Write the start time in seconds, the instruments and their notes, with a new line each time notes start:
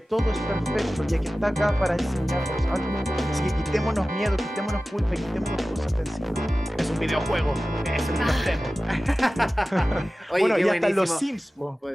0.19 wobble bass A1, tonewheel organ C4 D4 G4 B4, kick
0.36 snare, closed hi-hat
0.66 wobble bass G1, tonewheel organ C4 D4 G4 B4, closed hi-hat
0.79 snare
0.82 snare
0.84 snare
0.88 snare
0.93 wobble bass D2, snare, closed hi-hat
1.09 wobble bass A1, kick, shaker
1.26 snare, closed hi-hat
1.56 wobble bass D2, tonewheel organ C4 D4 G4 B4, closed hi-hat
1.69 wobble bass A1, tonewheel organ C4 D4 G4 D5, kick
1.86 closed hi-hat
1.99 wobble bass C2, snare
2.16 closed hi-hat
2.29 tonewheel organ C4 D4 G4 B4, shaker
2.46 wobble bass C2, closed hi-hat
2.59 kick
2.76 closed hi-hat
3.06 wobble bass D2, tonewheel organ C4 D4 G4 B4, closed hi-hat
3.18 snare
3.49 kick, shaker
3.66 wobble bass D2, snare, closed hi-hat
3.79 tonewheel organ C4 D4 G4 D5
3.96 wobble bass D2, closed hi-hat
4.09 tonewheel organ C4 D4 G4 B4
4.26 kick, closed hi-hat
4.39 tonewheel organ C4 D4 G4 B4, snare
4.56 closed hi-hat
4.68 tonewheel organ C4 D4 G4 C5, kick, shaker
4.86 snare, closed hi-hat
4.98 wobble bass A1, kick
5.16 snare, closed hi-hat
5.46 wobble bass A1, tonewheel organ D4 E4 F4 G#4, closed hi-hat
5.59 snare
5.76 wobble bass D2, closed hi-hat
5.89 wobble bass A1, kick, shaker
6.06 snare, closed hi-hat
6.36 wobble bass D2, tonewheel organ D4 E4 F4 G#4, closed hi-hat
6.49 wobble bass A1, tonewheel organ D4 E4 F4 D5, kick
6.66 closed hi-hat
6.78 wobble bass A1, snare
6.96 closed hi-hat
7.08 tonewheel organ D4 E4 F4 G#4, shaker
7.26 wobble bass A1, closed hi-hat
7.39 kick
7.56 snare, closed hi-hat
7.86 wobble bass D2, tonewheel organ D4 E4 F4 G#4, closed hi-hat
7.99 snare
8.16 closed hi-hat
8.29 kick, shaker
8.32 shaker
8.35 shaker
8.38 shaker
8.39 shaker
8.43 wobble bass A1, kick, snare, closed hi-hat, shaker
8.55 wobble bass A1, tonewheel organ D4 E4 F4 D5, snare
8.65 snare
8.76 wobble bass A1, closed hi-hat
9.06 kick, closed hi-hat
9.09 closed hi-hat
9.12 closed hi-hat
9.19 snare, closed hi-hat
9.23 closed hi-hat
9.28 closed hi-hat
9.32 closed hi-hat
9.36 wobble bass A1, closed hi-hat
9.49 kick, shaker
9.66 snare, closed hi-hat
9.79 wobble bass A1, tonewheel organ C4 D4 G4 B4, kick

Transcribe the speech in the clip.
todo es perfecto y que está acá para enseñarnos algo. Así que quitémonos miedo, quitémonos culpa y quitémonos cosas de encima. Es un videojuego. Es un- Despertemos. Oye, bueno, los. Sims. po.